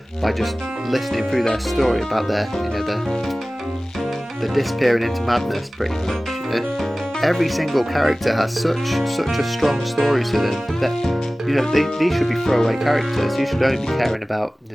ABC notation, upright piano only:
X:1
M:4/4
L:1/8
Q:1/4=169
K:Bbdor
V:1 name="Upright piano"
z [EGB] [EGc] z [EGc] z [EGd] z | z [EGc] [EGc] z [EGc] z [EGc] z | z [DFB] [DFB] z [DFG] z [DFB] z | z [DFB] [DFB] z [DFB] z [DFB] z |
z [EGB] [EGc] z [EGB] z [EGB] z | z [DFB] [DFB] z [DFB] z [DFd] z | z2 [DFB] z3 [DFc] z | z2 [DFB] z3 [DFB] z |
z2 [EGB] z3 [EGB] z | z2 [EGc] z3 [EGB] z |]